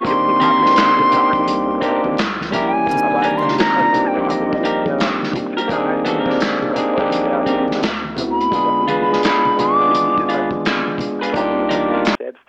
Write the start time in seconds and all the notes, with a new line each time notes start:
0.03 G#1 A#3 C4 D4 D#4 C6, kick, closed hi-hat, muted conga
0.08 G4
0.40 C4 G4 A#4, closed hi-hat, muted conga, high conga
0.62 A#3 C4 D4 D#4 G4, snare
0.76 snare, clap, closed hi-hat, muted conga
0.99 low conga
1.10 A#1 A#3 C4 D4 D#4, closed hi-hat, low conga
1.14 G4
1.33 A#1, kick
1.47 C2, closed hi-hat, high conga
1.81 G#1 A#3 C4 D4 D#4 G4 A#4, kick, closed hi-hat
1.85 G4
2.04 G#1, high conga
2.17 C2, snare, clap, closed hi-hat, muted conga
2.41 C#2, snare, high conga
2.51 A#1 G3 A#3 C#4 E4 A#4, closed hi-hat, muted conga, low conga
2.55 G4
2.66 G#5
2.77 A1
2.86 G#1 A#3 C4 D4 D#4, kick, closed hi-hat
2.90 G3
3.22 C4 G4 A#4, closed hi-hat, high conga
3.37 C6
3.44 A#3 C4 D4 D#4 F4, snare
3.58 A#5, snare, clap, closed hi-hat
3.80 low conga
3.92 A#1 A#3 C4 D4 D#4 G4, closed hi-hat, muted conga, low conga
4.07 G5
4.14 A#1 A#3 C4 D#4
4.18 G4
4.29 D#5, closed hi-hat, muted conga, high conga
4.53 kick
4.63 C4 G4 A#4, closed hi-hat, muted conga
4.86 kick, high conga
4.99 snare, clap, closed hi-hat, muted conga
5.22 snare, high conga
5.33 kick, closed hi-hat, low conga
5.57 C4 G4 A#4, closed hi-hat
5.68 G#1 A#3 C4 D4 D#4, kick, closed hi-hat, muted conga
5.72 G#4
6.05 B3 F#4 A4, closed hi-hat, muted conga, high conga
6.19 C4 G4 A#4
6.26 A#3 C4 D4 D#4, kick
6.30 G4, snare
6.40 snare, clap, closed hi-hat
6.62 low conga
6.74 A#1 A#3 C4 D4 D#4, closed hi-hat, muted conga, low conga
6.78 G#4
6.96 A#1 A#3 C4 D4 D#4, kick
7.00 G4
7.11 closed hi-hat, muted conga, high conga
7.46 C4 G4 A#4, kick, closed hi-hat
7.68 snare, high conga
7.81 D2, snare, clap, closed hi-hat, muted conga
8.05 high conga
8.15 A3 B3 C4 E4, closed hi-hat, muted conga, low conga
8.19 F#4
8.31 B5
8.41 closed hi-hat
8.51 G1 G#3 B3 D4 F4, kick, closed hi-hat, muted conga
8.55 G#4
8.88 F4 G#4 B4, closed hi-hat, high conga
9.01 B5
9.09 G#3 B3 D4 F4
9.13 G#4, snare
9.23 B5, snare, clap, closed hi-hat, muted conga
9.45 G#1, low conga
9.56 G#1 G#3 B3 D4 F4 D6, closed hi-hat, low conga
9.61 G#4
9.79 G#3 B3 D4 F4 G#4
9.94 closed hi-hat, muted conga, high conga
10.18 kick
10.29 F4 G#4 B4, closed hi-hat
10.51 kick, high conga
10.65 snare, clap, closed hi-hat
10.88 high conga
10.98 kick, closed hi-hat, low conga
11.21 F4 G#4 B4, closed hi-hat
11.32 C2 A#3 D4 D#4 F4, kick, closed hi-hat, muted conga
11.36 G4
11.69 D#4 A#4 D5, closed hi-hat, high conga
11.90 A#3 D4 D#4 F4 A#4
12.05 snare, clap, closed hi-hat